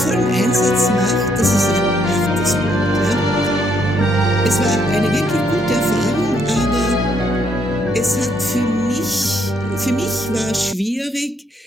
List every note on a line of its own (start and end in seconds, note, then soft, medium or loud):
0.00 1.38 B1 medium
0.00 1.41 B1 medium
0.00 0.27 F#2 medium
0.00 1.38 B2 medium
0.00 1.45 B2 medium
0.00 1.20 F#3 medium
0.00 1.24 F#3 medium
0.00 1.38 F#3 medium
0.00 0.38 B3 medium
0.00 0.98 B3 soft
0.00 1.38 B3 medium
0.00 0.13 C#4 medium
0.00 0.14 C#4 medium
0.00 0.12 F#4 medium
0.00 0.17 F#4 medium
0.00 1.45 F#4 medium
0.00 0.13 A4 medium
0.00 0.76 B4 medium
0.00 1.24 B4 medium
0.00 0.13 C#5 medium
0.00 0.11 F#5 medium
0.00 0.32 B5 medium
0.11 1.43 B3 medium
0.11 1.42 F#4 medium
0.11 0.56 G#4 medium
0.11 1.42 B4 loud
0.11 0.55 F#5 medium
0.17 0.49 F#4 medium
0.33 1.45 B5 medium
0.38 0.71 B3 medium
0.55 1.00 F#4 medium
0.55 1.45 F#5 medium
0.60 0.92 F#2 medium
0.77 1.45 B4 medium
0.82 1.14 F#4 medium
0.98 1.46 B3 medium
0.98 1.35 B3 medium
0.98 1.42 G#4 medium
1.22 1.44 F#2 medium
1.22 1.46 F#3 soft
1.41 5.24 G1 medium
1.41 2.65 G2 medium
1.41 3.99 G2 medium
1.41 5.24 G2 medium
1.41 3.96 G2 medium
1.41 6.51 F3 medium
1.41 5.24 F3 medium
1.41 3.95 A#3 medium
1.41 6.51 G4 medium
1.41 2.06 G4 loud
1.41 2.06 G4 medium
1.41 2.70 A#4 medium
1.41 2.05 D5 medium
1.41 2.05 G5 loud
1.63 5.53 F3 medium
1.63 1.99 F4 medium
1.86 2.19 D4 medium
2.04 2.28 F4 medium
2.04 2.27 F4 medium
2.04 4.63 F4 medium
2.04 2.27 F4 medium
2.04 2.27 D5 medium
2.04 2.27 F5 medium
2.27 2.68 D#4 medium
2.27 2.69 D#4 medium
2.27 2.61 F4 medium
2.27 6.18 G4 medium
2.27 2.70 C5 medium
2.27 2.70 D#5 loud
2.48 2.82 D3 soft
2.68 3.96 D4 medium
2.68 4.00 D4 loud
2.68 3.04 F4 medium
2.68 3.75 A#4 medium
2.68 3.14 C5 medium
2.68 4.00 D5 loud
2.68 3.12 F5 medium
2.91 3.27 D4 medium
2.91 6.60 G5 medium
3.13 3.49 D3 medium
3.13 3.57 A#4 medium
3.13 5.28 F5 medium
3.36 3.70 F4 medium
3.56 3.92 D4 medium
3.56 4.02 A4 medium
3.79 4.42 D3 medium
3.79 4.13 D3 medium
3.99 6.59 G2 medium
3.99 5.24 G2 medium
3.99 5.26 D3 medium
3.99 5.29 G4 medium
3.99 4.65 A#4 loud
3.99 4.63 A#4 medium
3.99 4.63 G5 medium
3.99 4.62 A#5 loud
4.21 4.55 F4 medium
4.43 6.34 D3 medium
4.43 4.78 D4 medium
4.64 6.60 F4 medium
4.64 4.99 F4 soft
4.64 4.88 A4 medium
4.64 4.86 A4 medium
4.64 4.86 F5 medium
4.64 4.85 A5 medium
4.86 5.04 D3 soft
4.86 5.28 G4 medium
4.86 5.31 G4 medium
4.86 5.91 A#4 medium
4.86 5.29 D#5 medium
4.86 5.28 G5 loud
5.06 5.27 D3 soft
5.27 6.54 A1 medium
5.27 6.54 A2 medium
5.27 6.55 F3 medium
5.27 6.54 D4 medium
5.27 6.13 F4 medium
5.27 5.62 F4 soft
5.27 6.15 F4 medium
5.27 6.27 A#4 medium
5.27 6.13 D5 medium
5.27 6.13 F5 medium
5.27 5.70 F5 medium
5.50 5.83 D4 medium
5.50 6.60 A#5 medium
5.71 6.05 D3 soft
5.71 6.60 F5 medium
5.91 6.26 F4 soft
5.91 6.59 A#4 soft
6.13 6.47 D4 medium
6.13 6.35 G4 medium
6.13 6.35 D#5 medium
6.13 6.35 G5 medium
6.34 6.56 D3 soft
6.34 6.60 D3 soft
6.34 6.55 A4 medium
6.34 6.56 A4 medium
6.34 6.56 F5 medium
6.34 6.56 A5 medium
6.56 7.81 B1 medium
6.56 7.86 B1 medium
6.56 7.85 B2 medium
6.56 9.27 B2 medium
6.56 7.84 E3 medium
6.56 9.07 F#3 medium
6.56 7.86 C#4 medium
6.56 7.03 G#4 medium
6.56 7.89 G#4 medium
6.56 7.21 G#4 medium
6.56 9.07 B4 medium
6.56 7.21 E5 medium
6.56 7.20 G#5 loud
6.78 8.99 F#3 soft
6.78 7.12 F#4 soft
7.00 7.33 D4 soft
7.20 7.44 F#4 medium
7.20 7.54 F#4 soft
7.20 7.42 F#4 medium
7.20 9.27 F#4 soft
7.20 7.42 D5 medium
7.20 7.42 F#5 medium
7.42 7.77 D4 soft
7.42 7.89 E4 medium
7.42 7.85 E4 medium
7.42 8.52 B4 soft
7.42 7.86 C#5 medium
7.42 7.86 E5 medium
7.64 7.85 F#2 soft
7.64 10.73 D5 soft
7.85 9.23 G#1 soft
7.85 9.23 G#2 soft
7.85 8.31 D3 medium
7.85 9.20 B3 medium
7.85 9.23 D4 medium
7.85 8.93 D4 medium
7.85 8.21 F#4 soft
7.85 9.24 F#4 medium
7.85 9.24 B4 medium
7.85 9.21 D5 medium
7.85 8.29 F#5 soft
8.07 8.43 D4 soft
8.07 9.27 B5 soft
8.31 8.67 F#2 soft
8.31 8.76 E3 medium
8.31 9.26 F#5 soft
8.53 8.91 F#4 soft
8.53 9.26 B4 soft
8.77 9.23 F#3 soft
8.77 9.14 D4 soft
9.00 9.23 F#2 soft
9.00 9.26 F#3 soft
9.22 10.73 G1 soft
9.22 10.73 G2 soft
9.22 10.73 G3 soft
9.22 10.73 A#3 soft
9.22 10.73 G4 medium
9.22 10.73 A#4 soft
9.22 10.73 D5 medium
9.22 10.73 G5 medium
9.45 10.73 D3 soft
9.45 9.82 G4 soft
9.68 10.73 A#3 soft
9.68 10.04 D4 soft
9.90 10.26 G4 soft
9.90 10.73 G4 soft
10.13 10.48 D4 soft
10.13 10.73 A#4 soft
10.35 10.70 D3 soft
10.35 10.73 D6 soft
10.57 10.73 G4 soft
10.57 10.73 G5 soft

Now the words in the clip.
vollem Einsatz macht, das ist ein hartes Brot. Ja. Es war eine wirklich gute Erfahrung, aber es hat für mich, für mich war schwierig,